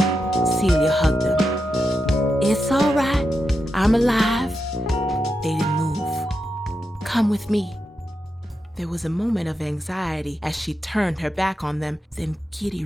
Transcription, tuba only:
0.17 0.23 A#1 soft
0.35 0.60 A#1 medium
0.87 0.93 B1 medium
1.04 1.30 B1 medium
1.73 2.00 B1 loud
2.09 2.49 C#2 loud
2.97 3.04 D#2 soft
3.14 3.67 D#2 medium
3.85 4.11 C#2 medium
4.20 4.27 F2 soft
4.37 4.50 F2 medium
4.73 4.86 B1 loud
4.90 5.30 C#2 loud
5.79 5.86 D#2 soft
5.96 6.22 D#2 medium
6.50 6.56 F2 medium
6.67 6.93 F2 loud
7.02 7.28 A#1 medium
7.38 7.64 C#2 medium
7.72 8.12 D#2 medium
8.62 8.69 C#2 soft
8.78 9.05 C#2 medium
9.33 9.39 F2 soft
9.49 9.76 F2 medium
9.85 9.92 D#2 soft
10.01 10.15 D#2 medium
10.38 10.51 C#2 medium

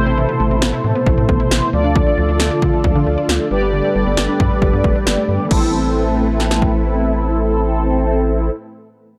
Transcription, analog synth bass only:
0.00 0.26 A1 loud
0.40 0.50 A1 loud
0.51 0.61 A1 loud
0.62 0.72 A1 loud
0.84 0.95 A2 medium
1.06 1.17 A1 loud
1.18 1.28 A2 medium
1.29 1.39 A1 medium
1.51 1.61 A1 medium
1.73 2.04 D2 loud
2.18 2.28 D2 loud
2.29 2.39 D2 loud
2.40 2.50 D2 loud
2.62 2.72 D3 medium
2.84 2.94 D2 loud
2.95 3.06 D3 medium
3.07 3.17 D2 medium
3.29 3.39 D2 loud
3.51 3.81 G1 loud
3.95 4.06 G1 loud
4.07 4.17 G1 loud
4.18 4.28 G1 loud
4.40 4.50 G2 medium
4.62 4.72 G1 loud
4.73 4.83 G2 medium
4.84 4.94 G1 medium
5.06 5.17 G1 loud
5.29 5.39 G2 medium
5.51 8.50 A1 loud

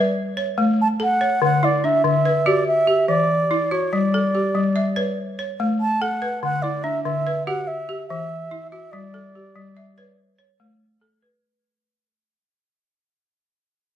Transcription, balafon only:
0.00 0.16 B4 medium
0.00 0.37 E5 medium
0.37 1.00 C#5 medium
0.58 1.00 A3 medium
1.00 1.42 A4 medium
1.21 1.63 C#5 medium
1.42 1.84 D3 medium
1.63 2.26 E4 medium
1.84 2.47 D4 medium
2.04 2.46 D3 medium
2.25 2.88 B4 medium
2.46 2.67 F#4 medium
2.46 2.86 G4 medium
2.87 3.50 G4 medium
3.08 3.50 E3 medium
3.51 3.93 E4 medium
3.71 4.13 F#4 medium
3.93 4.34 G3 medium
4.14 4.76 A4 medium
4.35 4.97 G4 medium
4.55 4.97 G3 medium
4.76 5.39 E5 medium
4.96 5.18 B4 medium
4.96 5.38 C#5 medium
5.39 6.01 C#5 medium
5.60 6.01 A3 medium
6.02 6.43 A4 medium
6.22 6.64 B4 medium
6.43 6.85 D3 medium
6.64 7.26 E4 medium
6.84 7.47 D4 medium
7.05 7.47 D3 medium
7.27 7.89 B4 medium
7.47 7.68 F#4 medium
7.47 7.88 G4 medium
7.89 8.51 G4 medium
8.10 8.52 E3 medium
8.51 8.93 E4 medium
8.72 9.14 F#4 medium
8.93 9.35 G3 medium
9.14 9.77 A4 medium
9.35 9.98 G4 medium
9.56 9.97 G3 medium
9.77 10.39 E5 medium
9.98 10.18 B4 medium
9.98 10.37 C#5 medium
10.39 11.01 C#5 medium
10.60 11.01 A3 medium
11.01 11.43 A4 medium
11.22 11.64 B4 medium

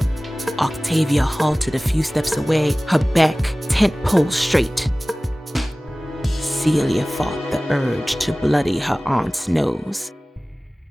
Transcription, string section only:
0.00 5.55 D4 medium
0.00 5.55 E4 medium
0.00 5.55 A4 medium
1.86 5.55 B3 medium
3.33 5.55 F#5 medium
5.55 10.00 C#4 medium
5.64 10.00 F#4 medium
5.72 10.00 B4 medium
5.77 10.01 D#5 medium

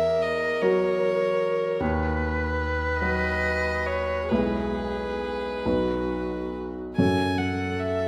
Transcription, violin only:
0.00 0.23 E5 medium
0.22 0.63 D#5 medium
0.61 1.80 C#5 medium
3.01 3.87 D#5 medium
3.85 4.30 C#5 medium
4.29 6.55 B4 soft
6.97 7.39 G#5 medium
7.38 7.81 F#5 soft
7.79 8.08 E5 soft

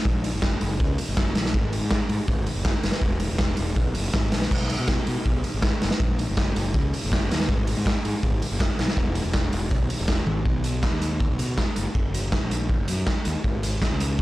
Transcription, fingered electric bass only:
0.05 0.30 A#1 loud
0.34 0.58 F#1 medium
0.61 0.78 F#1 medium
0.80 0.97 C#2 medium
1.09 1.33 F#1 medium
1.36 1.52 A#1 medium
1.54 1.79 G#1 loud
1.81 1.98 G#2 loud
2.09 2.18 G#2 medium
2.28 2.45 G#1 loud
2.56 2.73 F#1 medium
2.83 2.92 F#1 medium
3.02 3.27 E1 loud
3.31 3.56 E1 medium
3.59 3.75 E1 medium
3.77 3.93 B1 loud
3.96 4.13 F#1 medium
4.14 4.31 G#1 medium
4.34 4.50 A#1 medium
4.51 4.76 B1 loud
4.79 4.96 B2 medium
5.08 5.16 B2 medium
5.26 5.43 B1 loud
5.54 5.71 G#1 medium
5.83 5.91 F#1 medium
6.00 6.25 A#1 loud
6.29 6.54 F#1 medium
6.56 6.73 F#1 medium
6.75 6.91 C#2 loud
7.04 7.28 F#1 medium
7.31 7.48 D#2 medium
7.49 7.74 G#1 loud
7.77 7.94 G#2 loud
8.05 8.13 G#2 medium
8.24 8.40 G#1 medium
8.52 8.68 F#1 medium
8.79 8.88 B1 medium
8.97 9.22 E1 loud
9.26 9.50 E1 medium
9.53 9.70 E1 medium
9.72 9.89 B1 loud
9.99 10.24 E1 medium
10.26 10.44 G#1 medium
10.46 10.87 B1 medium
10.92 11.26 D#2 medium
11.31 11.39 B1 medium
11.39 11.56 B2 medium
11.78 11.86 F#1 loud
11.95 12.37 F#1 medium
12.42 12.75 A#1 medium
12.79 12.88 F#1 medium
12.89 13.06 F#2 medium
13.27 13.35 D#2 medium
13.44 13.86 G#1 medium
13.92 14.21 C#2 medium

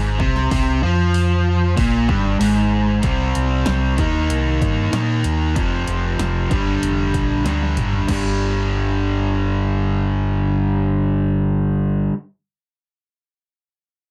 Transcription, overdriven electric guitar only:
0.00 0.18 G#2 loud
0.19 0.50 C3 loud
0.51 0.82 C3 loud
0.83 1.76 F3 loud
1.76 2.07 A#2 loud
2.09 2.39 G2 loud
2.40 3.02 G#2 loud
3.02 3.95 C3 medium
3.02 3.96 G3 medium
3.02 3.97 C4 medium
3.97 4.90 D#3 medium
3.97 4.91 A#3 loud
3.97 4.92 D#4 loud
4.91 5.53 D#3 medium
4.91 5.54 A#3 medium
4.91 5.55 D#4 medium
5.54 6.48 F2 medium
5.54 6.48 C3 medium
5.54 6.49 F3 medium
6.49 7.43 G2 medium
6.49 7.43 D3 medium
6.49 7.44 G3 loud
7.45 8.06 G2 medium
7.45 8.07 D3 medium
7.45 8.08 G3 medium
8.07 12.11 G2 medium
8.07 12.12 D3 medium
8.07 12.13 G3 medium

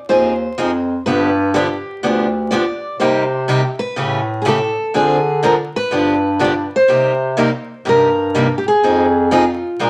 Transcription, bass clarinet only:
0.09 0.50 D#2 medium
0.57 0.98 F2 medium
1.05 1.83 G2 medium
2.02 2.64 D2 medium
2.99 3.77 C3 medium
3.97 4.75 A2 medium
4.94 5.72 D3 medium
5.90 6.68 G2 medium
6.88 7.49 C3 medium
7.86 8.63 G2 medium
8.82 9.60 F2 loud
9.79 9.89 A#2 medium

